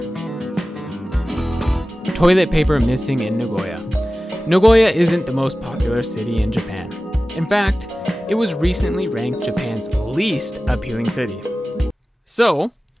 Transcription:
Already playing: F#3 G#3 B3 D#4 F#4 G#4 B4 A#5
0.01 closed hi-hat
0.17 closed hi-hat, shaker
0.40 closed hi-hat, shaker
0.54 snare, closed hi-hat, shaker
0.58 finger snap
0.77 closed hi-hat
0.91 closed hi-hat, shaker
1.13 kick, closed hi-hat, shaker
1.29 closed hi-hat, shaker
1.52 closed hi-hat
1.67 kick, closed hi-hat, shaker
1.89 closed hi-hat, shaker
2.03 G#3 A#3 D#4, closed hi-hat, shaker
2.07 B3 F#4 C#5, finger snap, snare
2.29 closed hi-hat
2.41 closed hi-hat, shaker
2.64 kick, closed hi-hat
2.75 G#3 C#4
2.79 F3 C#4 D#4 G#4 C#5, kick, closed hi-hat, shaker
2.83 F4 G#4
3.01 closed hi-hat
3.18 C5, closed hi-hat, shaker
3.40 closed hi-hat, shaker
3.54 snare, shaker
3.58 finger snap, closed hi-hat
3.77 closed hi-hat
3.91 D#5, kick, closed hi-hat, shaker
4.13 closed hi-hat, shaker
4.29 C#5, snare, closed hi-hat, shaker
4.52 closed hi-hat
4.67 kick, closed hi-hat, shaker
4.89 closed hi-hat, shaker
5.01 B4, closed hi-hat, shaker
5.07 C5, finger snap, snare
5.29 closed hi-hat
5.42 closed hi-hat, shaker
5.65 closed hi-hat
5.75 G#3 B3 C#5
5.80 F#3 B3 D#4 F#4 B4 A#5, kick, closed hi-hat, shaker
5.86 G#4
5.93 B4
6.01 closed hi-hat
6.17 closed hi-hat, shaker
6.38 kick, closed hi-hat, shaker
6.54 snare, closed hi-hat, shaker
6.58 finger snap
6.76 closed hi-hat
6.91 closed hi-hat, shaker
7.13 kick, closed hi-hat, shaker
7.29 closed hi-hat, shaker
7.52 closed hi-hat
7.67 kick, closed hi-hat, shaker
7.89 C#5 F5, closed hi-hat, shaker
8.04 B4 D#5, snare, closed hi-hat, shaker
8.09 finger snap
8.27 A#4 C#5, closed hi-hat
8.41 G#4 B4, closed hi-hat, shaker
8.64 F#4 A#4, kick, closed hi-hat
8.75 G#3 C#4
8.80 C#3 G#3 D#4 F4 G#4, kick, closed hi-hat, shaker
8.86 G#4
9.01 closed hi-hat
9.17 closed hi-hat, shaker
9.33 D5
9.40 D#5, closed hi-hat, shaker
9.54 snare, closed hi-hat, shaker
9.58 finger snap
9.76 closed hi-hat
9.91 C#5, kick, closed hi-hat, shaker
10.13 closed hi-hat
10.29 C5, closed hi-hat, shaker
10.52 closed hi-hat
10.67 kick, closed hi-hat, shaker
10.89 closed hi-hat, shaker
11.04 closed hi-hat, shaker
11.08 finger snap, snare
11.28 closed hi-hat
11.41 closed hi-hat, shaker
11.45 B4
11.64 closed hi-hat
11.75 G#3 B3
11.79 B2 D#4 F#4 A#5, kick, closed hi-hat, shaker
11.86 G#4

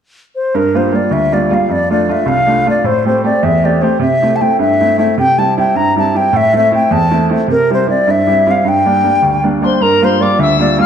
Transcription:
0.35 C5
0.55 G2 A#4
0.74 G3 A#3 F4 C5
0.92 G3 A#3 F4 D5
1.11 D2 E5
1.32 G3 A#3 F4 D5
1.50 G3 A#3 F4 F5
1.69 F2 D5
1.90 A3 D4 F4 D5
2.09 A3 D4 F4 E5
2.26 C2 F5
2.47 A3 D4 F4
2.66 A3 D4 F4 D5
2.84 A2 C5
3.05 A3 C4 G4 C5
3.24 A3 C4 G4 D5
3.43 E2 E5
3.64 A3 C4 G4 D5
3.81 A3 C4 G4 C5
4.00 C3 E5
4.22 A3 C4 E4
4.36 A5
4.41 A3 C4 E4 G5
4.59 G2 E5
4.81 A3 C4 E4
4.98 A3 C4 E4 E5
5.18 C3 G5
5.38 G3 C4 E4 A5
5.57 G3 C4 E4 G5
5.75 G2 A#5
5.96 G3 C4 E4 A5
6.14 G3 C4 E4 G5
6.33 A2 E5
6.53 A3 C4 E4
6.58 E5
6.71 A3 C4 E4 G5
6.91 E2 A5
7.11 A3 C4 E4
7.30 A3 C4 E4
7.48 C3 A#4
7.70 G3 C4 E4 C5
7.87 G3 C4 E4 D5
8.07 G2 E5
8.27 G3 C4 E4
8.46 G3 C4 E4
8.51 F5
8.65 G2 G5
8.86 G3 A#3 D4
9.03 G3 A#3 D4
9.22 D2
9.43 G3 A#3 D4
9.62 G3 A#3 D4 C5 C6
9.80 G2 A#4 A#5
10.02 G3 A#3 F4 C5 C6
10.20 G3 A#3 F4 D5 D6
10.39 D2 E5 E6
10.60 G3 A#3 F4 D5
10.78 G3 A#3 F4 F5 F6

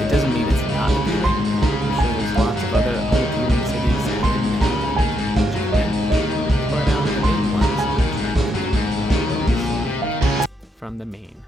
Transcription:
Already playing: G#1 G#2
0.05 C#5
0.12 D#2 D#3 D#5, kick, snare, closed hi-hat
0.31 closed hi-hat
0.50 C2 C3, kick, closed hi-hat
0.69 C#2 C#3, closed hi-hat
0.88 kick, snare, closed hi-hat
1.06 G#1 G#2, snare, closed hi-hat
1.24 G#1 G#2 C6, kick, closed hi-hat
1.45 closed hi-hat
1.62 C#2 C#3 A#5, kick, snare, closed hi-hat
1.81 closed hi-hat
1.91 snare
1.98 D#2 D#3 G#5, kick, closed hi-hat
2.18 G#1 G#2, closed hi-hat
2.35 G#1 G#2 F5, kick, snare, closed hi-hat
2.56 F#2 F#3, closed hi-hat
2.74 G#1 G#2 D#5, kick, closed hi-hat
2.94 closed hi-hat
3.11 D#2 D#3 D#5, kick, snare, closed hi-hat
3.32 closed hi-hat
3.50 C2 C3, kick, closed hi-hat
3.68 C#2 C#3, closed hi-hat
3.87 kick, snare
4.05 G#1 G#2, snare
4.23 G#1 G#2 C6, kick, closed hi-hat
4.43 closed hi-hat
4.60 C#2 C#3 A#5, kick, snare, closed hi-hat
4.81 closed hi-hat
4.96 D#2 D#3 G#5, kick, closed hi-hat
5.17 G#1 G#2, closed hi-hat
5.36 G#1 G#2 F5, kick, snare, closed hi-hat
5.54 F#2 F#3, closed hi-hat
5.72 G#1 G#2 D#5, kick, closed hi-hat
5.93 closed hi-hat
6.10 D#2 D#3 D#5, kick, snare, closed hi-hat
6.31 closed hi-hat
6.49 C2 C3, kick, closed hi-hat
6.69 C#2 C#3, closed hi-hat
6.87 kick, snare, closed hi-hat
7.05 G#1 G#2, snare, closed hi-hat
7.23 G#1 G#2 C6, kick, closed hi-hat
7.43 closed hi-hat
7.61 C#2 C#3 A#5, kick, snare, closed hi-hat
7.79 G#5, closed hi-hat
7.89 snare
7.98 D#2 D#3, kick, closed hi-hat
8.17 G#1 G#2, closed hi-hat
8.35 G#1 G#2, kick, snare, closed hi-hat
8.54 F#2 F#3, closed hi-hat
8.73 G#1 G#2, kick, closed hi-hat
8.91 closed hi-hat
9.09 D#2 D#3, kick, snare, closed hi-hat
9.29 closed hi-hat
9.47 A#1 A#2, kick, closed hi-hat
9.66 closed hi-hat
9.85 C3
10.02 D#3 F5
10.21 C#2 C#3 G#3 C#4 F4 G#4, kick, crash
10.40 C#2 G#5, closed hi-hat

